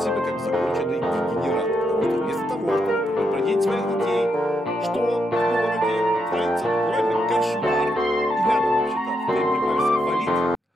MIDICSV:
0, 0, Header, 1, 4, 480
1, 0, Start_track
1, 0, Key_signature, -2, "major"
1, 0, Tempo, 660284
1, 25, Time_signature, 4, 2, 24, 8
1, 7670, End_track
2, 0, Start_track
2, 0, Title_t, "Soft synth lead"
2, 0, Program_c, 0, 80
2, 36, Note_on_c, 0, 72, 110
2, 524, Note_on_c, 0, 70, 96
2, 535, Note_off_c, 0, 72, 0
2, 1001, Note_on_c, 0, 69, 100
2, 1012, Note_off_c, 0, 70, 0
2, 1481, Note_on_c, 0, 65, 85
2, 1492, Note_off_c, 0, 69, 0
2, 1604, Note_on_c, 0, 70, 93
2, 1615, Note_off_c, 0, 65, 0
2, 1715, Note_off_c, 0, 70, 0
2, 1725, Note_on_c, 0, 69, 74
2, 1827, Note_off_c, 0, 69, 0
2, 1959, Note_on_c, 0, 67, 91
2, 2010, Note_off_c, 0, 67, 0
2, 2084, Note_on_c, 0, 70, 95
2, 2205, Note_on_c, 0, 69, 98
2, 2216, Note_off_c, 0, 70, 0
2, 2445, Note_on_c, 0, 67, 89
2, 2456, Note_off_c, 0, 69, 0
2, 2926, Note_on_c, 0, 70, 84
2, 2937, Note_off_c, 0, 67, 0
2, 3636, Note_off_c, 0, 70, 0
2, 3883, Note_on_c, 0, 81, 95
2, 4239, Note_on_c, 0, 82, 89
2, 4250, Note_off_c, 0, 81, 0
2, 4599, Note_on_c, 0, 79, 85
2, 4610, Note_off_c, 0, 82, 0
2, 4837, Note_on_c, 0, 81, 81
2, 4848, Note_off_c, 0, 79, 0
2, 5197, Note_on_c, 0, 82, 79
2, 5208, Note_off_c, 0, 81, 0
2, 5318, Note_on_c, 0, 81, 90
2, 5329, Note_off_c, 0, 82, 0
2, 5552, Note_off_c, 0, 81, 0
2, 5560, Note_on_c, 0, 81, 88
2, 5777, Note_off_c, 0, 81, 0
2, 5795, Note_on_c, 0, 84, 101
2, 6036, Note_on_c, 0, 81, 109
2, 6047, Note_off_c, 0, 84, 0
2, 6518, Note_on_c, 0, 82, 91
2, 6529, Note_off_c, 0, 81, 0
2, 6755, Note_on_c, 0, 84, 92
2, 6766, Note_off_c, 0, 82, 0
2, 7117, Note_on_c, 0, 86, 93
2, 7128, Note_off_c, 0, 84, 0
2, 7238, Note_on_c, 0, 84, 102
2, 7249, Note_off_c, 0, 86, 0
2, 7593, Note_off_c, 0, 84, 0
2, 7670, End_track
3, 0, Start_track
3, 0, Title_t, "Clean electric guitar"
3, 0, Program_c, 1, 27
3, 0, Note_on_c, 1, 41, 81
3, 0, Note_on_c, 1, 48, 87
3, 0, Note_on_c, 1, 51, 100
3, 0, Note_on_c, 1, 57, 102
3, 0, Note_on_c, 1, 63, 97
3, 373, Note_off_c, 1, 63, 0
3, 379, Note_off_c, 1, 51, 0
3, 380, Note_off_c, 1, 48, 0
3, 382, Note_on_c, 1, 63, 56
3, 383, Note_off_c, 1, 41, 0
3, 387, Note_off_c, 1, 57, 0
3, 388, Note_on_c, 1, 48, 58
3, 388, Note_on_c, 1, 51, 60
3, 393, Note_on_c, 1, 41, 49
3, 730, Note_off_c, 1, 41, 0
3, 734, Note_off_c, 1, 48, 0
3, 735, Note_off_c, 1, 51, 0
3, 739, Note_on_c, 1, 41, 64
3, 740, Note_off_c, 1, 63, 0
3, 743, Note_on_c, 1, 48, 82
3, 743, Note_on_c, 1, 51, 81
3, 749, Note_on_c, 1, 63, 75
3, 1094, Note_off_c, 1, 63, 0
3, 1102, Note_off_c, 1, 41, 0
3, 1103, Note_on_c, 1, 63, 58
3, 1104, Note_off_c, 1, 48, 0
3, 1105, Note_off_c, 1, 51, 0
3, 1112, Note_on_c, 1, 57, 52
3, 1120, Note_on_c, 1, 51, 49
3, 1461, Note_off_c, 1, 51, 0
3, 1464, Note_on_c, 1, 41, 74
3, 1465, Note_off_c, 1, 57, 0
3, 1465, Note_off_c, 1, 63, 0
3, 1467, Note_on_c, 1, 48, 75
3, 1470, Note_on_c, 1, 51, 81
3, 1474, Note_on_c, 1, 57, 69
3, 1474, Note_on_c, 1, 63, 78
3, 1940, Note_off_c, 1, 48, 0
3, 1943, Note_on_c, 1, 50, 58
3, 1945, Note_off_c, 1, 41, 0
3, 1947, Note_off_c, 1, 51, 0
3, 1950, Note_off_c, 1, 57, 0
3, 1950, Note_off_c, 1, 63, 0
3, 1950, Note_on_c, 1, 53, 57
3, 1953, Note_on_c, 1, 58, 67
3, 1961, Note_on_c, 1, 62, 73
3, 2292, Note_off_c, 1, 62, 0
3, 2295, Note_off_c, 1, 58, 0
3, 2298, Note_off_c, 1, 53, 0
3, 2301, Note_off_c, 1, 50, 0
3, 2301, Note_on_c, 1, 62, 62
3, 2304, Note_on_c, 1, 58, 65
3, 2307, Note_on_c, 1, 53, 62
3, 2310, Note_on_c, 1, 50, 53
3, 2312, Note_on_c, 1, 43, 47
3, 2652, Note_off_c, 1, 43, 0
3, 2655, Note_off_c, 1, 50, 0
3, 2659, Note_off_c, 1, 53, 0
3, 2660, Note_on_c, 1, 43, 72
3, 2661, Note_off_c, 1, 58, 0
3, 2664, Note_off_c, 1, 62, 0
3, 2664, Note_on_c, 1, 50, 72
3, 2668, Note_on_c, 1, 53, 76
3, 2670, Note_on_c, 1, 58, 79
3, 2673, Note_on_c, 1, 62, 77
3, 2896, Note_off_c, 1, 53, 0
3, 2898, Note_off_c, 1, 50, 0
3, 2901, Note_on_c, 1, 46, 79
3, 2903, Note_off_c, 1, 43, 0
3, 2903, Note_off_c, 1, 62, 0
3, 2904, Note_on_c, 1, 53, 72
3, 2906, Note_off_c, 1, 58, 0
3, 2909, Note_on_c, 1, 57, 79
3, 2912, Note_on_c, 1, 62, 81
3, 3017, Note_off_c, 1, 62, 0
3, 3023, Note_off_c, 1, 46, 0
3, 3025, Note_off_c, 1, 53, 0
3, 3026, Note_on_c, 1, 62, 58
3, 3028, Note_off_c, 1, 57, 0
3, 3042, Note_on_c, 1, 53, 46
3, 3382, Note_off_c, 1, 53, 0
3, 3386, Note_off_c, 1, 62, 0
3, 3386, Note_on_c, 1, 46, 75
3, 3391, Note_on_c, 1, 53, 77
3, 3398, Note_on_c, 1, 62, 81
3, 3853, Note_off_c, 1, 46, 0
3, 3862, Note_on_c, 1, 46, 76
3, 3865, Note_off_c, 1, 53, 0
3, 3868, Note_on_c, 1, 53, 81
3, 3869, Note_off_c, 1, 62, 0
3, 3869, Note_on_c, 1, 57, 88
3, 3872, Note_on_c, 1, 62, 82
3, 4216, Note_off_c, 1, 62, 0
3, 4220, Note_off_c, 1, 57, 0
3, 4222, Note_off_c, 1, 53, 0
3, 4224, Note_off_c, 1, 46, 0
3, 4224, Note_on_c, 1, 62, 69
3, 4229, Note_on_c, 1, 57, 61
3, 4231, Note_on_c, 1, 53, 53
3, 4454, Note_off_c, 1, 62, 0
3, 4463, Note_off_c, 1, 57, 0
3, 4463, Note_on_c, 1, 62, 63
3, 4469, Note_off_c, 1, 53, 0
3, 4471, Note_on_c, 1, 57, 52
3, 4479, Note_on_c, 1, 53, 49
3, 4817, Note_off_c, 1, 53, 0
3, 4820, Note_on_c, 1, 46, 62
3, 4823, Note_off_c, 1, 57, 0
3, 4825, Note_off_c, 1, 62, 0
3, 4826, Note_on_c, 1, 53, 67
3, 4832, Note_on_c, 1, 57, 66
3, 4836, Note_on_c, 1, 62, 70
3, 5175, Note_off_c, 1, 62, 0
3, 5178, Note_off_c, 1, 57, 0
3, 5183, Note_off_c, 1, 46, 0
3, 5183, Note_off_c, 1, 53, 0
3, 5184, Note_on_c, 1, 62, 70
3, 5187, Note_on_c, 1, 57, 71
3, 5192, Note_on_c, 1, 53, 72
3, 5194, Note_on_c, 1, 46, 59
3, 5536, Note_off_c, 1, 46, 0
3, 5536, Note_off_c, 1, 57, 0
3, 5539, Note_on_c, 1, 50, 89
3, 5542, Note_off_c, 1, 53, 0
3, 5545, Note_off_c, 1, 62, 0
3, 5545, Note_on_c, 1, 57, 85
3, 5548, Note_on_c, 1, 60, 88
3, 5550, Note_on_c, 1, 66, 94
3, 5770, Note_off_c, 1, 50, 0
3, 5775, Note_off_c, 1, 57, 0
3, 5778, Note_off_c, 1, 60, 0
3, 5778, Note_on_c, 1, 50, 77
3, 5782, Note_off_c, 1, 66, 0
3, 5784, Note_on_c, 1, 57, 78
3, 5787, Note_on_c, 1, 60, 78
3, 5790, Note_on_c, 1, 66, 81
3, 6126, Note_off_c, 1, 66, 0
3, 6131, Note_off_c, 1, 60, 0
3, 6133, Note_off_c, 1, 57, 0
3, 6135, Note_on_c, 1, 66, 63
3, 6137, Note_off_c, 1, 50, 0
3, 6140, Note_on_c, 1, 60, 69
3, 6142, Note_on_c, 1, 57, 64
3, 6146, Note_on_c, 1, 50, 58
3, 6370, Note_off_c, 1, 66, 0
3, 6379, Note_off_c, 1, 60, 0
3, 6379, Note_on_c, 1, 66, 58
3, 6385, Note_off_c, 1, 57, 0
3, 6386, Note_off_c, 1, 50, 0
3, 6388, Note_on_c, 1, 60, 56
3, 6394, Note_on_c, 1, 57, 47
3, 6739, Note_off_c, 1, 57, 0
3, 6742, Note_on_c, 1, 50, 61
3, 6743, Note_off_c, 1, 66, 0
3, 6744, Note_off_c, 1, 60, 0
3, 6748, Note_on_c, 1, 57, 64
3, 6753, Note_on_c, 1, 60, 80
3, 6758, Note_on_c, 1, 66, 66
3, 7092, Note_off_c, 1, 66, 0
3, 7098, Note_off_c, 1, 60, 0
3, 7099, Note_off_c, 1, 57, 0
3, 7101, Note_on_c, 1, 66, 75
3, 7102, Note_off_c, 1, 50, 0
3, 7106, Note_on_c, 1, 60, 66
3, 7108, Note_on_c, 1, 57, 57
3, 7111, Note_on_c, 1, 50, 59
3, 7459, Note_off_c, 1, 57, 0
3, 7460, Note_off_c, 1, 50, 0
3, 7461, Note_on_c, 1, 41, 82
3, 7463, Note_on_c, 1, 48, 92
3, 7464, Note_off_c, 1, 66, 0
3, 7465, Note_off_c, 1, 60, 0
3, 7465, Note_on_c, 1, 51, 95
3, 7468, Note_on_c, 1, 57, 82
3, 7468, Note_on_c, 1, 63, 88
3, 7471, Note_on_c, 1, 65, 94
3, 7670, Note_off_c, 1, 41, 0
3, 7670, Note_off_c, 1, 48, 0
3, 7670, Note_off_c, 1, 51, 0
3, 7670, Note_off_c, 1, 57, 0
3, 7670, Note_off_c, 1, 63, 0
3, 7670, Note_off_c, 1, 65, 0
3, 7670, End_track
4, 0, Start_track
4, 0, Title_t, "Bassoon"
4, 0, Program_c, 2, 70
4, 0, Note_on_c, 2, 41, 97
4, 169, Note_off_c, 2, 41, 0
4, 385, Note_on_c, 2, 41, 103
4, 577, Note_off_c, 2, 41, 0
4, 746, Note_on_c, 2, 41, 96
4, 938, Note_off_c, 2, 41, 0
4, 987, Note_on_c, 2, 41, 77
4, 1179, Note_off_c, 2, 41, 0
4, 1225, Note_on_c, 2, 39, 85
4, 1610, Note_off_c, 2, 39, 0
4, 1944, Note_on_c, 2, 43, 98
4, 2137, Note_off_c, 2, 43, 0
4, 2304, Note_on_c, 2, 43, 90
4, 2497, Note_off_c, 2, 43, 0
4, 2669, Note_on_c, 2, 43, 89
4, 2860, Note_off_c, 2, 43, 0
4, 2907, Note_on_c, 2, 46, 101
4, 3099, Note_off_c, 2, 46, 0
4, 3152, Note_on_c, 2, 50, 90
4, 3342, Note_off_c, 2, 50, 0
4, 3389, Note_on_c, 2, 53, 42
4, 3436, Note_off_c, 2, 53, 0
4, 3510, Note_on_c, 2, 53, 85
4, 3628, Note_on_c, 2, 58, 89
4, 3638, Note_off_c, 2, 53, 0
4, 3819, Note_off_c, 2, 58, 0
4, 3867, Note_on_c, 2, 46, 114
4, 4155, Note_off_c, 2, 46, 0
4, 4228, Note_on_c, 2, 45, 96
4, 4516, Note_off_c, 2, 45, 0
4, 4590, Note_on_c, 2, 41, 90
4, 4781, Note_off_c, 2, 41, 0
4, 4829, Note_on_c, 2, 46, 96
4, 5020, Note_off_c, 2, 46, 0
4, 5069, Note_on_c, 2, 45, 100
4, 5260, Note_off_c, 2, 45, 0
4, 5304, Note_on_c, 2, 46, 96
4, 5497, Note_off_c, 2, 46, 0
4, 5545, Note_on_c, 2, 38, 107
4, 5738, Note_off_c, 2, 38, 0
4, 5787, Note_on_c, 2, 38, 107
4, 6075, Note_off_c, 2, 38, 0
4, 6148, Note_on_c, 2, 36, 90
4, 6243, Note_off_c, 2, 36, 0
4, 6267, Note_on_c, 2, 38, 101
4, 6459, Note_off_c, 2, 38, 0
4, 6747, Note_on_c, 2, 42, 96
4, 6939, Note_off_c, 2, 42, 0
4, 6989, Note_on_c, 2, 38, 100
4, 7372, Note_off_c, 2, 38, 0
4, 7466, Note_on_c, 2, 41, 110
4, 7670, Note_off_c, 2, 41, 0
4, 7670, End_track
0, 0, End_of_file